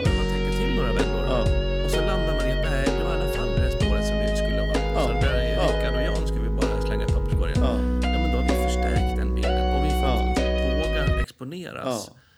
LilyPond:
<<
  \new Staff \with { instrumentName = "Lead electric guitar" } { \time 4/4 \key fis \major \tempo 4 = 64 ais'4 cis''4 dis''8. cis''8. cis''8 | dis''4 eis''8 dis''4 r4. | r8 eis''4 fis''8 fis''4 dis''4 | }
  \new Staff \with { instrumentName = "Grand piano" } { \time 4/4 \key fis \major fis4 <fis' gis' ais'>4 <fis' gis' ais'>4 <fis' gis' ais'>4 | gis4 <gis' ais' b'>4 <gis' ais' b'>4 <gis' ais' b'>4 | b4 <fis' b' cis''>4 <fis' b' cis''>4 <fis' b' cis''>4 | }
  \new Staff \with { instrumentName = "Sub bass" } { \clef bass \time 4/4 \key fis \major fis,,2. fis,,8 dis,,8 | gis,,2.~ gis,,8 fis,,8 | b,,2. b,,8 gis,,8 | }
  \new DrumStaff \with { instrumentName = "Drums" } \drummode { \time 4/4 <cymc hh bd>8 hh8 <hh sn>8 <hh bd>8 hh8 hh8 <hh sn>8 hh16 bd16 | <hh bd>8 hh8 <hh sn>8 <hh bd>8 hh8 hh8 <hh sn>8 <hh bd>16 bd16 | <hh bd>8 hh8 <hh sn>8 <hh bd>8 hh8 hh8 <hh sn>8 hh16 bd16 | }
>>